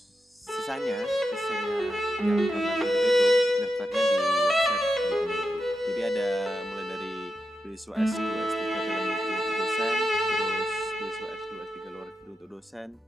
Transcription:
0, 0, Header, 1, 2, 480
1, 0, Start_track
1, 0, Key_signature, 3, "major"
1, 0, Tempo, 579710
1, 409, Time_signature, 3, 2, 24, 8
1, 2329, Tempo, 565504
1, 3769, Tempo, 633580
1, 4729, Tempo, 711744
1, 5689, Tempo, 747198
1, 9413, End_track
2, 0, Start_track
2, 0, Title_t, "Viola"
2, 0, Program_c, 0, 41
2, 401, Note_on_c, 0, 69, 56
2, 628, Note_off_c, 0, 69, 0
2, 646, Note_on_c, 0, 71, 65
2, 879, Note_on_c, 0, 73, 66
2, 882, Note_off_c, 0, 71, 0
2, 999, Note_off_c, 0, 73, 0
2, 1013, Note_on_c, 0, 71, 62
2, 1119, Note_on_c, 0, 69, 65
2, 1127, Note_off_c, 0, 71, 0
2, 1351, Note_off_c, 0, 69, 0
2, 1355, Note_on_c, 0, 68, 70
2, 1474, Note_off_c, 0, 68, 0
2, 1486, Note_on_c, 0, 66, 66
2, 1594, Note_on_c, 0, 69, 69
2, 1599, Note_off_c, 0, 66, 0
2, 1832, Note_off_c, 0, 69, 0
2, 1836, Note_on_c, 0, 56, 73
2, 1958, Note_off_c, 0, 56, 0
2, 1969, Note_on_c, 0, 66, 72
2, 2088, Note_on_c, 0, 64, 83
2, 2089, Note_off_c, 0, 66, 0
2, 2326, Note_off_c, 0, 64, 0
2, 2331, Note_on_c, 0, 71, 104
2, 3162, Note_off_c, 0, 71, 0
2, 3278, Note_on_c, 0, 73, 85
2, 3504, Note_off_c, 0, 73, 0
2, 3512, Note_on_c, 0, 74, 90
2, 3758, Note_on_c, 0, 76, 90
2, 3759, Note_off_c, 0, 74, 0
2, 3877, Note_off_c, 0, 76, 0
2, 3883, Note_on_c, 0, 74, 77
2, 3997, Note_off_c, 0, 74, 0
2, 4000, Note_on_c, 0, 73, 75
2, 4114, Note_on_c, 0, 71, 72
2, 4115, Note_off_c, 0, 73, 0
2, 4226, Note_on_c, 0, 68, 67
2, 4232, Note_off_c, 0, 71, 0
2, 4349, Note_off_c, 0, 68, 0
2, 4358, Note_on_c, 0, 69, 67
2, 4467, Note_on_c, 0, 68, 60
2, 4476, Note_off_c, 0, 69, 0
2, 4596, Note_off_c, 0, 68, 0
2, 4603, Note_on_c, 0, 71, 54
2, 4712, Note_off_c, 0, 71, 0
2, 4721, Note_on_c, 0, 71, 62
2, 5187, Note_off_c, 0, 71, 0
2, 5192, Note_on_c, 0, 69, 51
2, 5929, Note_off_c, 0, 69, 0
2, 6174, Note_on_c, 0, 57, 70
2, 6308, Note_on_c, 0, 64, 65
2, 6309, Note_on_c, 0, 69, 79
2, 6310, Note_off_c, 0, 57, 0
2, 7240, Note_off_c, 0, 64, 0
2, 8792, Note_off_c, 0, 69, 0
2, 9413, End_track
0, 0, End_of_file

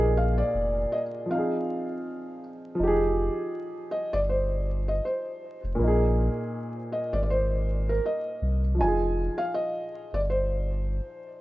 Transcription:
0, 0, Header, 1, 4, 480
1, 0, Start_track
1, 0, Key_signature, -4, "minor"
1, 0, Tempo, 750000
1, 1787, Time_signature, 4, 2, 24, 8
1, 7302, End_track
2, 0, Start_track
2, 0, Title_t, "Felt piano"
2, 0, Program_c, 0, 0
2, 111, Note_on_c, 0, 77, 87
2, 242, Note_on_c, 0, 74, 95
2, 250, Note_off_c, 0, 77, 0
2, 590, Note_on_c, 0, 75, 83
2, 596, Note_off_c, 0, 74, 0
2, 643, Note_off_c, 0, 75, 0
2, 836, Note_on_c, 0, 77, 83
2, 1526, Note_off_c, 0, 77, 0
2, 2504, Note_on_c, 0, 75, 91
2, 2644, Note_on_c, 0, 74, 103
2, 2647, Note_off_c, 0, 75, 0
2, 2676, Note_off_c, 0, 74, 0
2, 2748, Note_on_c, 0, 72, 75
2, 3125, Note_on_c, 0, 75, 78
2, 3136, Note_off_c, 0, 72, 0
2, 3220, Note_off_c, 0, 75, 0
2, 3232, Note_on_c, 0, 72, 76
2, 3581, Note_off_c, 0, 72, 0
2, 4431, Note_on_c, 0, 75, 82
2, 4563, Note_on_c, 0, 74, 96
2, 4570, Note_off_c, 0, 75, 0
2, 4592, Note_off_c, 0, 74, 0
2, 4626, Note_on_c, 0, 74, 76
2, 4666, Note_off_c, 0, 74, 0
2, 4673, Note_on_c, 0, 72, 82
2, 5051, Note_on_c, 0, 70, 84
2, 5058, Note_off_c, 0, 72, 0
2, 5143, Note_off_c, 0, 70, 0
2, 5156, Note_on_c, 0, 75, 83
2, 5503, Note_off_c, 0, 75, 0
2, 5636, Note_on_c, 0, 80, 94
2, 6002, Note_on_c, 0, 77, 100
2, 6020, Note_off_c, 0, 80, 0
2, 6108, Note_on_c, 0, 75, 92
2, 6109, Note_off_c, 0, 77, 0
2, 6490, Note_on_c, 0, 74, 98
2, 6496, Note_off_c, 0, 75, 0
2, 6522, Note_off_c, 0, 74, 0
2, 6590, Note_on_c, 0, 72, 76
2, 7283, Note_off_c, 0, 72, 0
2, 7302, End_track
3, 0, Start_track
3, 0, Title_t, "Upright piano"
3, 0, Program_c, 1, 0
3, 0, Control_c, 1, 64, 127
3, 0, Note_on_c, 1, 46, 72
3, 0, Note_on_c, 1, 58, 75
3, 0, Note_on_c, 1, 63, 66
3, 0, Note_on_c, 1, 68, 89
3, 790, Note_off_c, 1, 46, 0
3, 804, Note_off_c, 1, 58, 0
3, 806, Note_on_c, 1, 53, 68
3, 817, Note_off_c, 1, 63, 0
3, 831, Note_on_c, 1, 60, 60
3, 834, Control_c, 1, 64, 0
3, 852, Note_off_c, 1, 68, 0
3, 858, Note_on_c, 1, 63, 61
3, 884, Note_on_c, 1, 68, 70
3, 950, Control_c, 1, 64, 127
3, 1750, Note_off_c, 1, 53, 0
3, 1760, Note_on_c, 1, 53, 80
3, 1770, Note_off_c, 1, 60, 0
3, 1778, Note_off_c, 1, 63, 0
3, 1787, Note_on_c, 1, 63, 66
3, 1796, Control_c, 1, 64, 0
3, 1797, Note_off_c, 1, 68, 0
3, 1813, Note_on_c, 1, 67, 76
3, 1840, Note_on_c, 1, 68, 91
3, 1909, Control_c, 1, 64, 127
3, 3668, Note_off_c, 1, 53, 0
3, 3681, Note_on_c, 1, 46, 80
3, 3682, Note_off_c, 1, 63, 0
3, 3694, Note_off_c, 1, 67, 0
3, 3708, Note_off_c, 1, 68, 0
3, 3708, Note_on_c, 1, 58, 69
3, 3714, Control_c, 1, 64, 0
3, 3735, Note_on_c, 1, 63, 65
3, 3762, Note_on_c, 1, 68, 86
3, 3838, Control_c, 1, 64, 127
3, 5588, Note_off_c, 1, 46, 0
3, 5598, Note_on_c, 1, 53, 67
3, 5602, Note_off_c, 1, 58, 0
3, 5613, Note_off_c, 1, 63, 0
3, 5622, Note_on_c, 1, 63, 55
3, 5629, Note_off_c, 1, 68, 0
3, 5634, Control_c, 1, 64, 0
3, 5651, Note_on_c, 1, 65, 61
3, 5677, Note_on_c, 1, 68, 71
3, 5736, Control_c, 1, 64, 127
3, 7302, Note_off_c, 1, 53, 0
3, 7302, Note_off_c, 1, 63, 0
3, 7302, Note_off_c, 1, 65, 0
3, 7302, Note_off_c, 1, 68, 0
3, 7302, End_track
4, 0, Start_track
4, 0, Title_t, "Sub bass"
4, 0, Program_c, 2, 38
4, 0, Note_on_c, 2, 34, 104
4, 273, Note_off_c, 2, 34, 0
4, 348, Note_on_c, 2, 29, 89
4, 549, Note_off_c, 2, 29, 0
4, 1790, Note_on_c, 2, 29, 110
4, 2106, Note_off_c, 2, 29, 0
4, 2645, Note_on_c, 2, 31, 84
4, 3202, Note_off_c, 2, 31, 0
4, 3608, Note_on_c, 2, 29, 86
4, 3693, Note_off_c, 2, 29, 0
4, 3710, Note_on_c, 2, 34, 105
4, 4026, Note_off_c, 2, 34, 0
4, 4563, Note_on_c, 2, 32, 91
4, 5121, Note_off_c, 2, 32, 0
4, 5388, Note_on_c, 2, 36, 76
4, 5631, Note_on_c, 2, 29, 121
4, 5641, Note_off_c, 2, 36, 0
4, 5946, Note_off_c, 2, 29, 0
4, 6484, Note_on_c, 2, 31, 81
4, 7042, Note_off_c, 2, 31, 0
4, 7302, End_track
0, 0, End_of_file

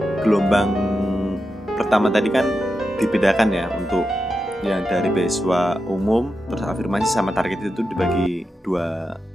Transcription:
0, 0, Header, 1, 2, 480
1, 0, Start_track
1, 0, Tempo, 750000
1, 1286, Time_signature, 4, 2, 24, 8
1, 5288, End_track
2, 0, Start_track
2, 0, Title_t, "Grand piano"
2, 0, Program_c, 0, 0
2, 0, Control_c, 0, 64, 127
2, 0, Note_on_c, 0, 39, 64
2, 0, Note_on_c, 0, 51, 61
2, 0, Note_on_c, 0, 54, 64
2, 0, Note_on_c, 0, 61, 68
2, 0, Note_on_c, 0, 66, 75
2, 0, Note_on_c, 0, 67, 71
2, 0, Note_on_c, 0, 68, 89
2, 0, Note_on_c, 0, 70, 80
2, 0, Note_on_c, 0, 72, 77
2, 8, Note_on_c, 0, 73, 76
2, 113, Note_on_c, 0, 75, 88
2, 168, Note_off_c, 0, 73, 0
2, 217, Note_off_c, 0, 75, 0
2, 249, Note_on_c, 0, 77, 86
2, 313, Note_off_c, 0, 39, 0
2, 321, Note_off_c, 0, 54, 0
2, 324, Note_off_c, 0, 77, 0
2, 327, Note_off_c, 0, 51, 0
2, 327, Note_on_c, 0, 44, 53
2, 330, Note_on_c, 0, 54, 44
2, 335, Note_on_c, 0, 58, 46
2, 336, Note_on_c, 0, 60, 55
2, 337, Note_off_c, 0, 70, 0
2, 337, Control_c, 0, 64, 0
2, 339, Note_off_c, 0, 68, 0
2, 340, Note_off_c, 0, 66, 0
2, 340, Note_off_c, 0, 67, 0
2, 342, Note_off_c, 0, 72, 0
2, 349, Note_off_c, 0, 61, 0
2, 374, Note_on_c, 0, 78, 91
2, 456, Control_c, 0, 64, 127
2, 481, Note_on_c, 0, 75, 83
2, 510, Note_off_c, 0, 78, 0
2, 582, Note_off_c, 0, 75, 0
2, 1074, Note_on_c, 0, 68, 91
2, 1177, Note_off_c, 0, 68, 0
2, 1191, Note_on_c, 0, 66, 73
2, 1274, Note_off_c, 0, 66, 0
2, 1276, Note_off_c, 0, 60, 0
2, 1282, Note_on_c, 0, 46, 54
2, 1286, Note_off_c, 0, 44, 0
2, 1286, Note_on_c, 0, 60, 53
2, 1287, Note_off_c, 0, 54, 0
2, 1288, Note_on_c, 0, 55, 52
2, 1289, Note_on_c, 0, 62, 60
2, 1290, Note_off_c, 0, 58, 0
2, 1295, Control_c, 0, 64, 0
2, 1298, Note_on_c, 0, 67, 83
2, 1399, Control_c, 0, 64, 127
2, 1417, Note_on_c, 0, 70, 74
2, 1451, Note_off_c, 0, 67, 0
2, 1531, Note_on_c, 0, 74, 110
2, 1591, Note_off_c, 0, 70, 0
2, 1645, Note_off_c, 0, 74, 0
2, 1670, Note_on_c, 0, 71, 76
2, 1753, Note_off_c, 0, 71, 0
2, 1789, Note_on_c, 0, 72, 97
2, 1906, Note_on_c, 0, 70, 83
2, 1936, Note_off_c, 0, 72, 0
2, 2001, Note_on_c, 0, 72, 88
2, 2076, Note_off_c, 0, 70, 0
2, 2120, Note_off_c, 0, 72, 0
2, 2133, Note_on_c, 0, 76, 92
2, 2224, Note_off_c, 0, 76, 0
2, 2249, Note_on_c, 0, 74, 77
2, 2370, Note_on_c, 0, 76, 81
2, 2406, Note_off_c, 0, 74, 0
2, 2491, Note_on_c, 0, 77, 92
2, 2547, Note_off_c, 0, 76, 0
2, 2605, Note_off_c, 0, 77, 0
2, 2620, Note_on_c, 0, 78, 93
2, 2708, Note_off_c, 0, 78, 0
2, 2755, Note_on_c, 0, 79, 99
2, 2862, Note_on_c, 0, 70, 63
2, 2899, Note_off_c, 0, 79, 0
2, 2981, Note_on_c, 0, 74, 93
2, 3034, Note_off_c, 0, 70, 0
2, 3090, Note_off_c, 0, 74, 0
2, 3106, Note_on_c, 0, 77, 93
2, 3173, Note_on_c, 0, 45, 64
2, 3191, Note_off_c, 0, 77, 0
2, 3195, Note_on_c, 0, 57, 57
2, 3203, Note_off_c, 0, 46, 0
2, 3205, Note_off_c, 0, 60, 0
2, 3206, Note_off_c, 0, 55, 0
2, 3207, Note_off_c, 0, 62, 0
2, 3214, Control_c, 0, 64, 0
2, 3217, Note_on_c, 0, 61, 58
2, 3225, Note_on_c, 0, 76, 86
2, 3241, Note_on_c, 0, 67, 68
2, 3332, Control_c, 0, 64, 127
2, 3997, Note_off_c, 0, 76, 0
2, 4145, Note_on_c, 0, 48, 49
2, 4150, Note_off_c, 0, 45, 0
2, 4155, Note_on_c, 0, 58, 47
2, 4161, Note_off_c, 0, 57, 0
2, 4168, Note_on_c, 0, 62, 45
2, 4172, Note_off_c, 0, 61, 0
2, 4174, Control_c, 0, 64, 0
2, 4178, Note_on_c, 0, 64, 50
2, 4184, Note_off_c, 0, 67, 0
2, 4277, Control_c, 0, 64, 127
2, 4483, Note_on_c, 0, 81, 114
2, 4497, Note_on_c, 0, 69, 70
2, 5097, Note_on_c, 0, 41, 57
2, 5104, Note_off_c, 0, 69, 0
2, 5117, Note_off_c, 0, 48, 0
2, 5118, Note_on_c, 0, 53, 50
2, 5123, Note_off_c, 0, 58, 0
2, 5123, Note_on_c, 0, 77, 95
2, 5129, Note_off_c, 0, 62, 0
2, 5134, Note_off_c, 0, 64, 0
2, 5137, Control_c, 0, 64, 0
2, 5138, Note_on_c, 0, 65, 67
2, 5142, Note_off_c, 0, 81, 0
2, 5145, Note_on_c, 0, 57, 51
2, 5167, Note_on_c, 0, 67, 61
2, 5257, Control_c, 0, 64, 127
2, 5288, Note_off_c, 0, 41, 0
2, 5288, Note_off_c, 0, 53, 0
2, 5288, Note_off_c, 0, 57, 0
2, 5288, Note_off_c, 0, 65, 0
2, 5288, Note_off_c, 0, 67, 0
2, 5288, Note_off_c, 0, 77, 0
2, 5288, End_track
0, 0, End_of_file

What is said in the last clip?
gelombang pertama tadi kan dibedakan ya untuk yang dari beasiswa umum terus afirmasi sama target itu dibagi dua